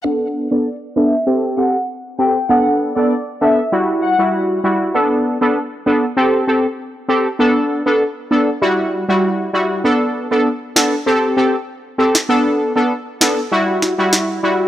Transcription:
<<
  \new Staff \with { instrumentName = "Violin section" } { \time 4/4 \key b \phrygian \tempo 4 = 98 fis''16 r8 d''16 r8 e''16 r8. fis''16 r8. g''16 r16 | fis''16 r8 d''16 r8 e''16 r8. fis''16 r4 r16 | r1 | r1 |
r1 | r1 | }
  \new Staff \with { instrumentName = "Synth stab" } { \time 4/4 \key b \phrygian <b d' a'>8. <b d' a'>16 r8 <b d' a'>16 r16 <c' g' a'>8 <c' g' a'>16 r8. <c' g' a'>16 r16 | <b d' a'>8. <b d' a'>16 r8 <b d' a'>16 r16 <g e' fis'>8. <g e' fis'>8. <g e' fis'>8 | <b d' a'>8. <b d' a'>16 r8 <b d' a'>16 r16 <c' g' a'>8 <c' g' a'>16 r8. <c' g' a'>16 r16 | <b d' a'>8. <b d' a'>16 r8 <b d' a'>16 r16 <g e' fis'>8. <g e' fis'>8. <g e' fis'>8 |
<b d' a'>8. <b d' a'>16 r8 <b d' a'>16 r16 <c' g' a'>8 <c' g' a'>16 r8. <c' g' a'>16 r16 | <b d' a'>8. <b d' a'>16 r8 <b d' a'>16 r16 <g e' fis'>8. <g e' fis'>8. <g e' fis'>8 | }
  \new DrumStaff \with { instrumentName = "Drums" } \drummode { \time 4/4 r4 r4 r4 r4 | r4 r4 r4 r4 | r4 r4 r4 r4 | r4 r4 r4 r4 |
r4 r8 sn8 r4 r8. sn16 | r4 r8 sn8 r8 sn8 sn4 | }
>>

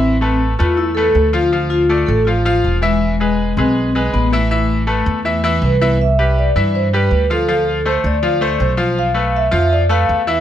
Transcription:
<<
  \new Staff \with { instrumentName = "Vibraphone" } { \time 4/4 \key a \minor \tempo 4 = 161 c'4 r8 f'8 e'8 a'4 f'8~ | f'8 f'4 a'8 f'4. gis8~ | gis4. c'4 r8 b8 a8~ | a2. b'8 b8 |
\key c \major e''4 d''4 c''8 b'4 a'8~ | a'4 c''8 d''4. c''4 | f''4 e''4 d''8 f''4 e''8 | }
  \new Staff \with { instrumentName = "Grand piano" } { \time 4/4 \key a \minor <e e' e''>8 <a a' b'>4 <a a' b'>4 <a a' b'>4 <f f' f''>8 | <f f' f''>4 <a a' d''>4 <f f' f''>8 <f f' f''>4 <e e' e''>8~ | <e e' e''>8 <gis gis' b'>4 <gis gis' b'>4 <gis gis' b'>4 <e e' e''>8 | <e e' e''>4 <a a' b'>4 <e e' e''>8 <e e' e''>4 <e e' e''>8 |
\key c \major r8 <g g' b'>4 <e e' e''>4 <g g' b'>4 <f f' f''>8 | <f f' f''>4 <a a' c''>4 <f f' f''>8 <a a' c''>4 <f f' f''>8~ | <f f' f''>8 <a a' b'>4 <f f' f''>4 <a a' b'>4 <e e' e''>8 | }
  \new Staff \with { instrumentName = "Upright bass" } { \clef bass \time 4/4 \key a \minor a,,4. e,4. d,4~ | d,4. a,,4. e,,4~ | e,,4. b,,4. a,,4~ | a,,4. e,4. c,4~ |
\key c \major c,4. g,4. d,4~ | d,4. d,4. b,,4~ | b,,4. f,4. e,4 | }
>>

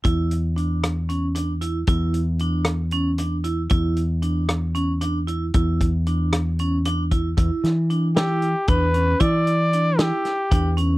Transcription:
<<
  \new Staff \with { instrumentName = "Trumpet" } { \time 7/8 \key e \dorian \tempo 4 = 115 r2. r8 | r2. r8 | r2. r8 | r2. r8 |
r4. g'4 b'4 | d''4. g'4. r8 | }
  \new Staff \with { instrumentName = "Vibraphone" } { \time 7/8 \key e \dorian e'4 d'4 cis'8 d'8 e'8 | e'4 d'4 cis'8 d'8 e'8 | e'4 d'4 cis'8 d'8 e'8 | e'4 d'4 cis'8 d'8 e'8 |
e'4 d'8 e'4 d'8 cis'8 | e'4 d'8 e'4 d'8 cis'8 | }
  \new Staff \with { instrumentName = "Fingered electric bass" } { \clef bass \time 7/8 \key e \dorian e,2.~ e,8 | e,2.~ e,8 | e,2.~ e,8 | e,2.~ e,8 |
e,16 r16 e2 e,4 | e2 r8 e,4 | }
  \new DrumStaff \with { instrumentName = "Drums" } \drummode { \time 7/8 <hh bd>8 hh8 hh8 <hh ss>8 hh8 hh8 hh8 | <hh bd>8 hh8 hh8 <hh ss>8 hh8 hh8 hh8 | <hh bd>8 hh8 hh8 <hh ss>8 hh8 hh8 hh8 | <hh bd>8 <hh bd>8 hh8 <hh ss>8 hh8 hh8 <hh bd>8 |
<hh bd>8 <hh sn>8 hh8 <hh sn>8 hh8 <hh bd>8 hh8 | <hh bd>8 hh8 hh8 <hh sn>8 <hh sn>8 <hh bd>8 hh8 | }
>>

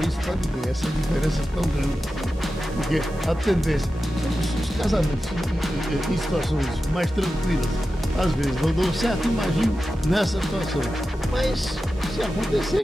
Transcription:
<<
  \new Staff \with { instrumentName = "Supersaw synth" } { \time 4/4 \key ees \phrygian \tempo 4 = 150 << { des''1~ | des''1~ | des''1 | bes'1~ |
bes'1~ | bes'1~ | bes'1 | ees''1 | } \\ { <ees ees' ges'>1~ | <ees ees' ges'>1~ | <ees ees' ges'>1~ | <ees ees' ges'>1~ |
<ees ees' ges'>1~ | <ees ees' ges'>1~ | <ees ees' ges'>1~ | <ees ees' ges'>1 | } >> }
  \new Staff \with { instrumentName = "Wobble bass" } { \clef bass \time 4/4 \key ees \phrygian r8. ees,,8 r4 ees,,4 ees,,8. | ees,,4 r2. | r8. ees,,8 ees,,8 bes,,2 des,16 | ees,,4 r2. |
r8. ees,,8 r4 ees,,4 ees,,8. | ees,,4 r2. | r8. ees,,8 r2 r8. | ees,,4 r2. | }
  \new Staff \with { instrumentName = "Wobble bass" } { \clef bass \time 4/4 \key ees \phrygian ees,,16 des,8 r2. r16 | r4 fes,,8. ees,,4 ees,,4~ ees,,16~ | ees,,16 des,8 r2. r16 | r4 fes,,8. ees,,4 ees,,4~ ees,,16~ |
ees,,16 des,8 r2. r16 | r4 fes,,8. ees,,4 ees,,4~ ees,,16~ | ees,,16 des,8 r4 ees,,8. bes,,4. | r4 fes,,8. ees,,4 ees,,4~ ees,,16 | }
  \new DrumStaff \with { instrumentName = "Drums" } \drummode { \time 4/4 <hh bd>8 hh16 bd16 hh16 ss16 <hh bd>8 <hc hh sn>8 hh8 hh8 <hh bd>16 ss16 | <hh bd>8 hh16 bd16 hh8 <hh bd>8 <hc hh sn>8 hh8 hh8 hh8 | <hh bd>8 hh16 bd16 hh16 ss16 <hh bd>8 \tuplet 3/2 { <hh sn>16 r16 sn16 hh16 sn16 r16 <hh sn>16 r16 sn16 <hh bd>16 sn16 r16 } | <hh bd>8 hh16 bd16 hh8 <hh bd>8 <hc hh sn>8 hh8 hh8 hh8 |
<hh bd>8 hh16 bd16 hh16 ss16 <hh bd>8 <hc hh sn>8 hh8 hh8 <hh bd>16 ss16 | <hh bd>8 hh16 bd16 hh8 <hh bd>8 <hc hh sn>8 hh8 hh8 hh8 | <hh bd>8 hh16 bd16 hh16 ss16 <hh bd>8 <hc hh sn>8 hh8 hh8 <hh bd>16 ss16 | <hh bd>8 hh16 bd16 hh8 <hh bd>8 <hc hh sn>8 hh8 hh8 hh8 | }
>>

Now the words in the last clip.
isso para ninguém, essas diferenças tão grandes assim, porque a tendência os, os casamentos em situações mais tranquilas, às vezes não dão certo, imagine nessa situação. Mas se acontecer,